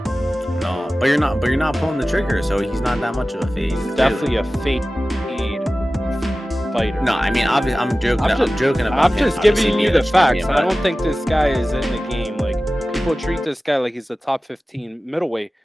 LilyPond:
<<
  \new Staff \with { instrumentName = "Soft synth lead" } { \time 4/4 \key f \lydian \tempo 4 = 107 c''8 c''8 d''32 e''32 d''16 c''4. e''8 d''8 | b'2.~ b'8 r8 | r4. d''8 e''8 e''4. | g''8 g''2. r8 |
r4 c''8 c''4 e''8 d''8 c''8 | e''8 d''8 c''4 c''4. r8 | }
  \new Staff \with { instrumentName = "Analog polysynth" } { \time 4/4 \key f \lydian <f' a' c''>4. r4 <f' a' c''>8 <f' a' c''>8 <e' g' b'>8~ | <e' g' b'>4 r4. <e' g' b'>8 <e' g' b'>4 | <e' g' c''>4. r4 <e' g' c''>8 <e' g' c''>4 | <e' g' b'>4. r4 <e' g' b'>8 <e' g' b'>4 |
<f' a' c''>4. r4 <f' a' c''>4 <f' a' c''>8 | <f' a' c''>4. r4 <f' a' c''>4 <f' a' c''>8 | }
  \new Staff \with { instrumentName = "Analog synth pad" } { \time 4/4 \key f \lydian << { <c' f'>2.~ <c' f'>8 <d' a' b'>8~ | <d' a' b'>1 | c'1 | <d' a' b'>1 |
<c' f'>1~ | <c' f'>1 | } \\ { a2.~ a8 <g e'>8~ | <g e'>1~ | <g e'>1~ | <g e'>1 |
a1~ | a1 | } >> }
  \new Staff \with { instrumentName = "Synth arpeggio sound" } { \time 4/4 \key f \lydian a16 a16 a16 c'16 f'16 a'16 a'16 a'16 a16 a16 a16 c'16 f'16 r16 e'16 b16 | g16 g16 g16 b16 e'16 g'16 g'16 g'16 g16 g16 g16 b16 e'16 r16 e'16 b16 | g16 g16 g16 c'16 e'16 g'16 g'16 g'16 g16 g16 g16 c'16 e'16 r16 e'16 c'16 | g16 g16 g16 b16 e'16 g'16 g'16 g'16 g16 g16 g16 b16 e'16 r16 e'16 b16 |
a16 f'16 a'16 a'16 r16 c'16 f'16 a16 a16 f'16 a'16 a'16 r8 a'16 a'16 | a16 f'16 a'16 a'16 r16 c'16 f'16 a16 a16 f'16 a'16 a'16 r8 a'16 a'16 | }
  \new Staff \with { instrumentName = "Analog synth bass" } { \clef bass \time 4/4 \key f \lydian f,16 f,16 r16 f,16 f,16 r16 f,16 r8 f,16 f,16 r16 f,16 r16 g,,8~ | g,,16 g,,16 r16 g,,16 g,,16 r16 g,,16 r8 g,,16 g,,16 r16 g,,16 r16 g,,16 r16 | c,16 c,16 r16 c,16 c,16 r16 c,16 r8 c,16 c,16 r16 c,16 r16 c,16 r16 | g,,16 g,,16 r16 g,,16 g,,16 r16 g,,16 r8 g,,16 g,,16 r16 g,,16 r16 g,,16 r16 |
f,,16 f,,16 r16 f,,16 f,,16 r16 f,,16 r8 f,,16 f,,16 r16 f,,16 r16 f,,16 r16 | f,,16 f,,16 r16 f,,16 f,,16 r16 f,,16 r8 f,,16 f,,16 r16 f,,16 r16 f,,16 r16 | }
  \new DrumStaff \with { instrumentName = "Drums" } \drummode { \time 4/4 <cymc hh bd>8 hh8 <hh sn>8 hh8 <hh bd>8 <hh bd>8 <hh sn>8 hh8 | <hh bd>8 hh8 <hh sn>8 hh8 <hh bd>8 hh8 <hh sn>8 <hh bd>8 | <hh bd>8 hh8 <hh sn>8 hh8 <hh bd>8 <hh bd>8 <hh sn>8 hho8 | <hh bd>8 hh8 <hh sn>8 hh8 <hh bd>8 <hh bd>8 <hh sn>8 <hho bd>8 |
<cymc hh bd>16 hh16 hh16 hh16 <hc hh sn>16 hh16 <hh bd>16 hh16 hh16 hh16 hh16 hh16 <hc hh sn>16 hh16 hh16 hh16 | <hh bd>16 hh16 <hh bd>16 hh16 <hc hh sn>16 hh16 hh16 hh16 <hh bd>16 hh16 hh16 hh16 <hc hh sn>16 hh16 hh16 hh16 | }
>>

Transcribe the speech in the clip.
No, but you're not. But you're not pulling the trigger, so he's not that much of a fade. He's clearly. definitely a fade fighter. No, I mean, obviously, I'm joking. I'm, just, I'm joking about I'm him. just giving you the champion, facts. but- I don't think this guy is in the game. Like people treat this guy like he's a top 15 middleweight.